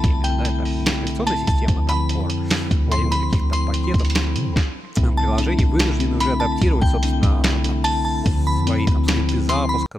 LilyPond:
<<
  \new Staff \with { instrumentName = "Synth bell" } { \time 4/4 \key c \major \tempo 4 = 146 r8 g''8 r2 a''8 a''8 | r8 b''8 r2 c'''8 b''8 | r8 c'''8 r2. | r8 a''8 r2 b''8 a''8 |
r8 g''8 r2 a''8 a''8 | r8 b''8 r2 c'''8 b''8 | }
  \new Staff \with { instrumentName = "Synth keys" } { \time 4/4 \key c \major r1 | r1 | r1 | c'8 c'8 d'4. c'4. |
c'8 c'8 d'4. c'4. | d8 d8 c'4. d4. | }
  \new Staff \with { instrumentName = "Pipe organ" } { \time 4/4 \key c \major <c' e'>1~ | <c' e'>1~ | <c' e'>2. r4 | <c' e'>1~ |
<c' e'>1~ | <c' e'>1 | }
  \new Staff \with { instrumentName = "Pipe organ" } { \clef bass \time 4/4 \key c \major << { a1 | f1~ | f2. r4 | a1~ |
a1 | f1 | } \\ { d1~ | d1~ | d2. r4 | d1~ |
d1 | d1 | } >> }
  \new Staff \with { instrumentName = "808-style bass" } { \clef bass \time 4/4 \key c \major c,2.~ c,8 c,8 | d,4~ d,16 f,4~ f,16 d,4. | d,4. d,4 d16 d,16 r4 | c,4. c,2~ c,8 |
c,8 c,4 c,2~ c,8 | d,8. f,8. d,2~ d,8 | }
  \new DrumStaff \with { instrumentName = "Drums" } \drummode { \time 4/4 <hh bd>8 hh8 hh8 hho8 <hh sn>8 hh8 hh8 <hh bd>8 | <hh bd>8 hh8 hh8 hh8 <hh sn>8 <hh bd>8 hh8 hh8 | <hh bd>8 hh8 hh8 <hh bd>32 hh32 hh32 hh32 <hh sn>8 hh8 <bd sn>4 | <hh bd>4 hh8 <hh bd>8 <hh sn>8 hh8 hh4 |
<hh bd>8 bd8 hh8 <hh bd>8 <hh sn>8 hh8 hh4 | <hh bd>4 hh8 <hh bd>8 <hh sn>8 hh8 hh4 | }
>>